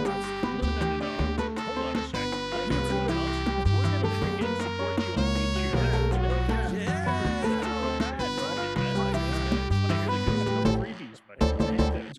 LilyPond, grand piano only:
\new Staff \with { instrumentName = "Grand piano" } { \time 4/4 \key g \major \tempo 4 = 159 <g g' g''>4 <b b' b''>4 <g' g'' g'''>8 <d' d'' d'''>4 <a a' a''>8~ | <a a' a''>8 <c' c'' c'''>4 <b b' b''>4 <f' f'' f'''>4 <g g' g''>8 | <e e' e''>4 <g g' g''>4 <e' e'' e'''>8 <a a' a''>4 <bes bes' bes''>8~ | <bes bes' bes''>8 <cis' cis'' cis'''>4 <ais ais' ais''>4 <fis' fis'' fis'''>4 <a a' a''>8 |
<fis fis' fis''>4 <a a' a''>4 <fis' fis'' fis'''>8 <b b' b''>4 <a a' a''>8~ | <a a' a''>8 <c' c'' c'''>4 <b b' b''>4 <f' f'' f'''>4 <g g' g''>8 | <e e' e''>4 <g g' g''>4 <e' e'' e'''>8 <b b' b''>4 <g g' g''>8 | <g' a' c''>8 r4. <a' c'' d''>8 <a' c'' d''>8 <a' c'' d''>8 r8 | }